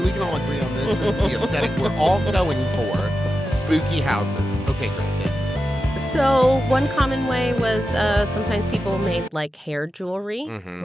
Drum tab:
CC |----------------|----------------|x---------------|----------------|
HH |x-x-x-x-x-x-x-x-|x-x-x-x-x-x-----|--x-x-x-x-x-x-x-|x-x-x-x-x-x-x-x-|
SD |----o-------o---|----o-------o---|----o-------o---|----o-------o---|
T2 |----------------|--------------o-|----------------|----------------|
FT |----------------|---------------o|----------------|----------------|
BD |o-------o-------|o-------o-------|o-------o-------|o-------o-------|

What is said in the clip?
We can all agree on this. This is the aesthetic we're all going for spooky houses. Okay, great. Thank you. So one common way was uh, sometimes people made like hair jewelry, Mm-hmm.